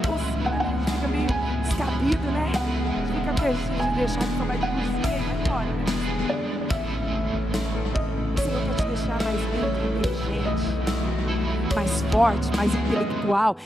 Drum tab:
HH |x-x-x-x-|x-x-x-x-|x-x-x-x-|x-x-x-x-|
TB |--x---x-|--x---x-|--x---x-|--x---x-|
SD |--o---o-|--o---o-|--o---o-|--o---o-|
BD |o--ooo--|o---oo--|o--ooo--|o---oo--|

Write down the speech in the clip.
consigo, né? A gente fica meio descabido, né? A gente fica, porque de deixar, a gente só vai de blusinha e vai embora, né, pastor? O Senhor quer te deixar mais lindo, inteligente mais forte, mais intelectual,